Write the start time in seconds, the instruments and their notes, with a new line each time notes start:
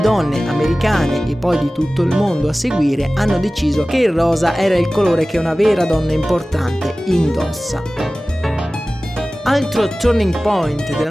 0.05 upright bass A#1, steel-string acoustic guitar A#2, five-string banjo F4, mandolin D6
0.34 steel-string acoustic guitar F3 A#3 D4 F4, five-string banjo A#3
0.50 five-string banjo F4
0.64 upright bass F1, steel-string acoustic guitar F2, five-string banjo A#4
0.80 five-string banjo F4
0.92 steel-string acoustic guitar F3 A#3 D4 F4, five-string banjo A#3
1.09 five-string banjo D4
1.23 upright bass A#1
1.52 five-string banjo A#3 D4 F4, steel-string acoustic guitar C5
1.81 upright bass F1, steel-string acoustic guitar A#4
2.11 five-string banjo A#3 D4 F4, steel-string acoustic guitar D5
2.27 steel-string acoustic guitar C5
2.40 upright bass A#1
2.70 five-string banjo A#3 D4 F4
2.99 upright bass F1, steel-string acoustic guitar C5
3.28 five-string banjo A#3 D4 F4, steel-string acoustic guitar A#4
3.57 upright bass D#2, steel-string acoustic guitar D5
3.74 steel-string acoustic guitar C5
3.89 five-string banjo A#3 D#4 G4
4.16 upright bass A#1
4.32 steel-string acoustic guitar D5
4.46 five-string banjo A#3 D#4 G4, steel-string acoustic guitar C5
4.62 steel-string acoustic guitar B4
4.75 upright bass G#1, steel-string acoustic guitar C5
4.91 steel-string acoustic guitar D5
5.05 five-string banjo C4 D#4 G#4, steel-string acoustic guitar D#5
5.21 steel-string acoustic guitar E5
5.34 upright bass D#2, steel-string acoustic guitar D#5
5.50 steel-string acoustic guitar G#4
5.64 five-string banjo C4 D#4 G#4, steel-string acoustic guitar C5
5.80 steel-string acoustic guitar D#5
5.92 upright bass A#1, steel-string acoustic guitar D5
6.10 steel-string acoustic guitar C5
6.23 five-string banjo A#3 D4 F4, steel-string acoustic guitar A#4
6.38 steel-string acoustic guitar G#4
6.51 upright bass F2, steel-string acoustic guitar A#4
6.68 steel-string acoustic guitar G4
6.81 five-string banjo A#3 D4 F4, steel-string acoustic guitar G#4
6.98 steel-string acoustic guitar F#4
7.10 upright bass D#2, steel-string acoustic guitar G4
7.28 steel-string acoustic guitar A#4
7.40 five-string banjo A#3 D#4 G4, steel-string acoustic guitar D5
7.56 steel-string acoustic guitar C5
7.69 upright bass A#1, steel-string acoustic guitar A#4
7.85 steel-string acoustic guitar B4
7.99 five-string banjo A#3 D#4 G4, steel-string acoustic guitar C5
8.15 steel-string acoustic guitar D5
8.27 upright bass D#2, steel-string acoustic guitar D#5
8.58 five-string banjo A#3 D#4 G4
8.74 steel-string acoustic guitar G#5
8.86 upright bass A#1, steel-string acoustic guitar G5
9.03 steel-string acoustic guitar F5
9.16 five-string banjo A#3 D#4 G4, steel-string acoustic guitar D#5
9.32 steel-string acoustic guitar D5
9.45 upright bass G#1, steel-string acoustic guitar C5
9.62 steel-string acoustic guitar D5
9.75 five-string banjo C4 D#4 G#4, steel-string acoustic guitar D#5
9.91 steel-string acoustic guitar E5
10.04 upright bass D#2, steel-string acoustic guitar D#5
10.20 steel-string acoustic guitar G#4
10.33 five-string banjo C4 D#4 G#4, steel-string acoustic guitar C5
10.49 steel-string acoustic guitar D#5
10.63 upright bass A#1, steel-string acoustic guitar D5
10.79 steel-string acoustic guitar D#5
10.91 mandolin A#3 F4 D5 A#5, five-string banjo A#3 D4 F4, steel-string acoustic guitar C5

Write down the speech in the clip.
donne americane e poi di tutto il mondo a seguire hanno deciso che il rosa era il colore che una vera donna importante indossa. Altro turning point della